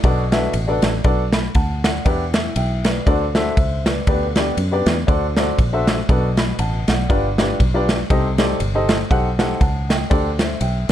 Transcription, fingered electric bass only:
0.04 B1
0.54 A1
0.83 A1
1.05 B1
1.55 D2
2.06 E2
2.56 B1
3.07 D2
3.57 C#2
4.07 D2
4.57 F#2
4.86 E2
5.08 D2
5.59 A#1
6.09 B1
6.59 A1
6.88 B1
7.10 G1
7.60 B1
8.11 C2
8.60 G1
9.11 B1
9.61 C#2
10.11 D2
10.61 B1

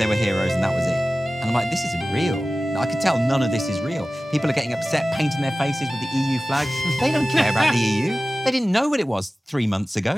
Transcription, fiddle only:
Already playing: C5
0.49 E5
1.26 F5
2.01 G5
2.33 F5
2.40 E5
3.49 E5
3.58 D5
3.90 E5
3.99 D5
4.38 E5
4.59 F5
4.65 E5
4.85 D5
4.91 E5
5.16 G5
5.90 A5
6.62 C6
6.99 A5
8.09 G5
8.50 C5

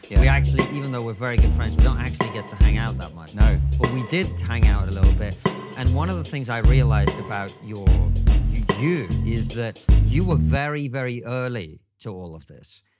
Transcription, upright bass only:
0.16 C#2
1.38 D#2
2.61 C2
3.40 C#2
4.23 F2
5.85 F2
6.65 C#2
7.87 F1
9.09 F1
9.89 G#1
10.31 D#2

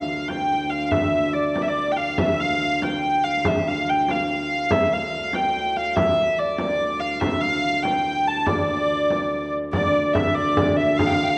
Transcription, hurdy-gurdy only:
Already playing: F5
0.28 G5
0.70 F5
0.91 E5
1.33 D5
1.54 D5
1.62 E5
1.68 D5
1.92 G5
1.97 F5
2.18 E5
2.40 F5
2.83 G5
3.24 F5
3.47 E5
3.68 F5
3.90 G5
4.11 F5
4.72 E5
4.93 F5
5.35 G5
5.76 F5
5.96 E5
6.39 D5
6.59 D5
7.00 F5
7.20 E5
7.41 F5
7.83 G5
8.27 A5
8.47 D5
9.73 D5
10.13 E5
10.35 D5
10.77 E5
10.97 F5

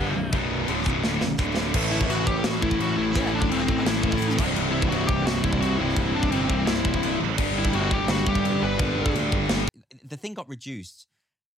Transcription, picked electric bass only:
Already playing: G1
0.15 B0
0.33 B0
0.68 D1
0.86 B0
1.04 D1
1.21 B0
1.39 D1
1.74 A1
2.08 A1
2.27 A1
2.44 A1
2.63 A1
2.80 A1
2.97 A1
3.15 A1
3.32 A1
3.50 E1
3.69 A1
3.85 A1
4.03 A1
4.20 A1
4.38 C1
4.56 C1
4.90 C1
5.08 C1
5.25 C1
5.44 C1
5.60 C2
5.78 C1
5.96 C1
6.14 C1
6.31 G1
6.50 C1
6.66 C1
6.85 C1
7.02 C1
7.20 A1
7.38 G1
7.73 G1
7.91 G1
8.08 G1
8.27 G1
8.44 G2
8.62 G1
8.79 G1
8.97 G1
9.15 D2
9.32 G1
9.50 G1

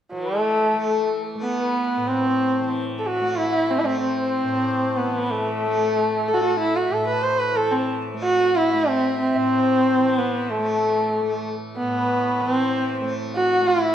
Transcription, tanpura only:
0.12 E3
0.73 A3
1.35 A3
1.97 A2
2.61 E3
3.20 A3
3.83 A3
4.44 A2
5.06 E3
5.65 A3
6.28 A3
6.89 A2
7.52 E3
8.13 A3
8.72 A3
9.34 A2
9.97 E3
10.59 A3
11.21 A3
11.82 A2
12.41 E3
13.01 A3
13.60 A3

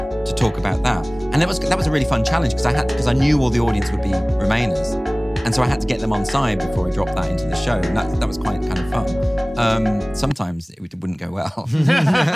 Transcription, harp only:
Already playing: E4 F#4 C#5 E5
0.11 A4
0.42 E4
1.03 F#4
1.20 F#4
1.50 C#5
1.65 C#5
1.81 F#4
1.96 C#5
2.26 E5
2.43 F#4
2.57 A4
2.89 E4
3.51 F#4
3.67 F#4
3.98 C#5
4.13 C#5
4.29 F#4
4.44 C#5
4.75 E5
4.91 F#4
5.06 A4
5.37 E4
5.99 F#4
6.14 F#4
6.45 C#5
6.60 C#5
6.76 F#4
6.91 C#5
7.21 E5
7.38 F#4
7.52 G#4
7.83 E4
8.45 F#4
8.61 F#4
8.92 C#5
9.07 C#5
9.23 F#4
9.38 C#5
9.69 E5
9.85 F#4
9.99 G#4

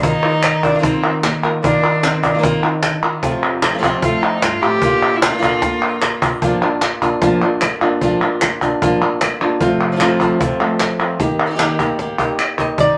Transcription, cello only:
0.03 D#4
0.63 D4
0.83 C4
1.24 A#3
1.63 D4
2.03 C4
2.23 D4
2.43 C4
4.03 F4
4.22 D#4
4.43 F4
4.62 G4
5.16 E4
5.21 F4
12.79 D#4

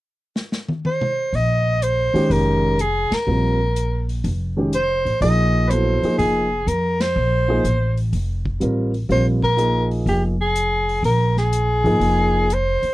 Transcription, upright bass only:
1.33 A#1
2.14 muted upright bass stroke
2.30 F1
3.11 muted upright bass stroke
3.27 A#1
4.24 F1
5.05 A1
5.21 A#1
6.03 muted upright bass stroke
6.19 F1
6.67 F2
7.16 A#1
7.64 A1
8.13 F1
8.62 A1
9.09 A#1
10.06 F1
11.03 A#1
11.84 G#1
12.00 F1
12.83 muted upright bass stroke

